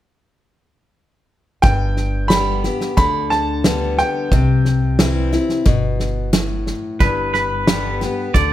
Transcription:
1.62 upright bass G1, steel-string acoustic guitar G2, upright piano G5, kick, snare
1.97 snare
2.28 steel-string acoustic guitar D3 G3 B3, upright piano B5, snare, hi-hat pedal
2.33 steel-string acoustic guitar G4
2.64 steel-string acoustic guitar B3 G4, snare
2.81 snare
2.97 upright bass D2, steel-string acoustic guitar D3, upright piano B5, kick, snare
3.30 upright piano A5, snare
3.64 steel-string acoustic guitar D3 G3 B3 G4, snare, hi-hat pedal
3.98 upright piano G5, snare
4.31 upright bass C2, steel-string acoustic guitar C3, kick, snare
4.65 snare
4.99 steel-string acoustic guitar E3 G3 C4 E4, snare, hi-hat pedal
5.32 steel-string acoustic guitar C4 E4, snare
5.49 snare
5.65 upright bass G1, steel-string acoustic guitar B2, kick, snare
6.00 snare
6.33 steel-string acoustic guitar A2, snare, hi-hat pedal
6.67 snare
7.00 upright bass G1, steel-string acoustic guitar G2, clean electric guitar B4, kick, snare
7.34 clean electric guitar B4, snare
7.67 steel-string acoustic guitar D3 G3 B3 G4, snare, hi-hat pedal
8.01 steel-string acoustic guitar B3 G4, snare
8.34 upright bass D2, steel-string acoustic guitar D3, clean electric guitar D5, kick, snare

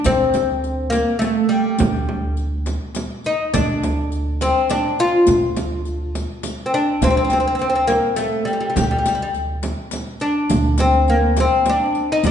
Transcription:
Already playing: cello D2
0.04 upright bass D2, oud C4, riq, frame drum
0.34 riq, frame drum
0.64 riq
0.90 oud A#3, riq, frame drum
1.19 oud A3, riq, frame drum
1.49 oud G3, riq
1.79 upright bass D2, riq, frame drum
2.09 frame drum
2.37 riq
2.66 riq, frame drum
2.95 riq, frame drum
3.24 oud D#4, riq
3.54 upright bass D2, oud D4, riq, frame drum
3.83 riq, frame drum
4.12 riq
4.41 oud C4, riq, frame drum
4.70 oud D4, riq, frame drum
4.99 oud F4, riq
5.27 upright bass D2, riq, frame drum
5.56 riq, frame drum
5.85 riq
6.15 riq, frame drum
6.43 riq, frame drum
6.66 oud C4
6.74 oud D4, riq
7.01 upright bass D2, oud C4, riq, frame drum
7.10 oud C4
7.17 oud C4
7.25 oud C4
7.30 oud C4, riq, frame drum
7.40 oud C4
7.47 oud C4
7.55 oud C4, riq
7.61 oud C4
7.70 oud C4
7.75 oud C4
7.87 oud A#3, riq, frame drum
8.16 oud A3, riq, frame drum
8.45 oud G3, riq
8.53 oud G3
8.60 oud G3
8.70 oud G3
8.76 upright bass D2, oud G3, riq, frame drum
8.83 oud G3
8.91 oud G3
8.99 oud G3
9.06 oud G3, riq, frame drum
9.15 oud G3
9.22 oud G3
9.34 riq
9.63 riq, frame drum
9.91 riq, frame drum
10.20 oud D4, riq
10.49 upright bass D2, riq, frame drum
10.78 oud C4, riq, frame drum
11.08 oud A#3, riq
11.37 oud C4, riq, frame drum
11.66 oud D4, riq, frame drum
11.95 riq
12.12 oud D#4
12.23 upright bass D2, oud D4, riq, frame drum

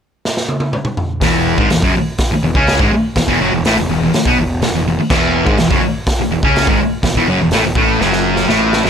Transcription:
0.25 snare
0.37 snare
0.49 high tom
0.60 high tom
0.73 mid tom
0.85 mid tom
0.97 floor tom
1.21 picked electric bass E1, distorted electric guitar E2 E3, kick, snare, open hi-hat
1.58 picked electric bass G#1, distorted electric guitar G#2 G#3, kick
1.70 picked electric bass E1, distorted electric guitar E2, snare, open hi-hat
1.82 picked electric bass F#1, distorted electric guitar F#2 F#3, kick
1.96 muted picked electric bass stroke, muted distorted electric guitar stroke
2.18 kick, snare, open hi-hat
2.31 muted picked electric bass stroke, muted distorted electric guitar stroke
2.43 picked electric bass E1, distorted electric guitar E2
2.55 picked electric bass C#2, distorted electric guitar C#3 C#4, kick
2.67 snare, open hi-hat
2.79 picked electric bass G#1, distorted electric guitar G#2 G#3, kick
2.90 muted picked electric bass stroke, muted distorted electric guitar stroke
3.16 picked electric bass E1, distorted electric guitar E2, kick, snare, open hi-hat
3.28 picked electric bass E1, distorted electric guitar E2 E3, kick
3.39 picked electric bass F#1, distorted electric guitar F#2 F#3
3.52 picked electric bass E1, distorted electric guitar E2
3.64 picked electric bass A1, distorted electric guitar A2 A3, snare, open hi-hat
3.75 picked electric bass E1, distorted electric guitar E2
3.87 picked electric bass E1, distorted electric guitar E2
3.99 picked electric bass E1, distorted electric guitar E2
4.12 muted picked electric bass stroke, muted distorted electric guitar stroke, snare, open hi-hat
4.25 picked electric bass B1, distorted electric guitar B2 B3, kick
4.37 picked electric bass E1, distorted electric guitar E2
4.62 picked electric bass E1, distorted electric guitar E2, snare, open hi-hat
4.74 picked electric bass E1, distorted electric guitar E2
4.86 picked electric bass E1, distorted electric guitar E2
4.99 muted distorted electric guitar stroke, muted picked electric bass stroke
5.10 picked electric bass E1, distorted electric guitar E2 E3, kick, snare, crash
5.46 picked electric bass G#1, distorted electric guitar G#2 G#3, kick
5.58 picked electric bass E1, distorted electric guitar E2, snare, open hi-hat
5.71 picked electric bass F#1, distorted electric guitar F#2 F#3, kick
5.82 muted picked electric bass stroke, muted distorted electric guitar stroke
6.07 kick, snare, open hi-hat
6.19 muted picked electric bass stroke, muted distorted electric guitar stroke
6.29 picked electric bass E1, distorted electric guitar E2
6.42 picked electric bass C#2, distorted electric guitar C#3 C#4, kick
6.56 snare, open hi-hat
6.67 picked electric bass G#1, distorted electric guitar G#2 G#3, kick
6.80 muted picked electric bass stroke, muted distorted electric guitar stroke
7.03 picked electric bass E1, distorted electric guitar E2, kick, snare, open hi-hat
7.15 picked electric bass E1, distorted electric guitar E2 E3, kick
7.28 picked electric bass F#1, distorted electric guitar F#2 F#3
7.41 picked electric bass E1, distorted electric guitar E2
7.51 picked electric bass A1, distorted electric guitar A2 A3, snare, open hi-hat
7.64 picked electric bass E1, distorted electric guitar E2
7.75 picked electric bass A1, distorted electric guitar A2 A3, kick
8.00 picked electric bass F#1, distorted electric guitar F#2 F#3, snare
8.13 snare
8.36 snare
8.48 picked electric bass A1, distorted electric guitar A2 A3, snare
8.73 snare
8.83 picked electric bass F#1, distorted electric guitar F#2 F#3, snare

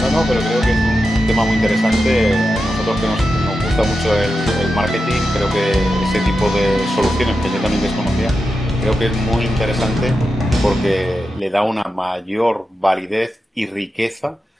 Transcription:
Already playing: distorted electric guitar A2
0.00 fingered electric bass C1, distorted electric guitar E3 A3, lead electric guitar F#5, crash
0.40 crash
0.63 fingered electric bass D1, distorted electric guitar A2 E3 A3, lead electric guitar A5, kick, crash
1.04 lead electric guitar B5, crash
1.16 kick
1.27 fingered electric bass G1, crash
1.67 distorted electric guitar A2 E3 A3, crash
1.90 fingered electric bass D1, lead electric guitar C6, snare, crash
2.32 lead electric guitar A5, crash
2.54 fingered electric bass C1, distorted electric guitar A2 E3 A3, lead electric guitar D5, crash
2.96 fingered electric bass F#1, crash
3.18 fingered electric bass E1, distorted electric guitar E2 B2 E3, lead electric guitar E5, kick, crash
3.59 fingered electric bass G1, lead electric guitar F#5, crash
3.71 kick
3.83 fingered electric bass E1, crash
4.22 distorted electric guitar E2 B2 E3, crash
4.37 snare
4.46 fingered electric bass E1, lead electric guitar G5, snare, crash
4.87 lead electric guitar E5, crash
5.09 fingered electric bass C1, distorted electric guitar E2 B2 E3, crash
5.51 lead electric guitar B4, crash
5.72 fingered electric bass B0, distorted electric guitar B1 F#2 B2, kick, crash
6.14 crash
6.26 kick
6.37 fingered electric bass F#1, crash
6.76 distorted electric guitar B1 F#2 B2, crash
6.92 snare
7.01 fingered electric bass D1, snare, crash
7.42 crash
7.63 fingered electric bass B0, distorted electric guitar B1 F#2 B2, crash
8.06 fingered electric bass D1, crash
8.27 fingered electric bass B0, distorted electric guitar B1 F#2, kick, crash
8.31 distorted electric guitar B2
8.69 kick, crash
8.82 crash
8.93 kick, crash
9.13 crash
9.33 kick, crash
9.46 crash
9.57 kick, crash
9.79 snare
9.97 high tom
10.09 mid tom
10.21 mid tom
10.40 floor tom
10.51 fingered electric bass B0, distorted electric guitar B1 F#2, kick, snare, crash
10.55 distorted electric guitar B2

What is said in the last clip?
No, no, pero creo que es un, tema muy interesante. A nosotros que nos, gusta mucho el, marketing, creo que ese tipo de soluciones que yo también desconocía, creo que es muy interesante porque le da una mayor validez y riqueza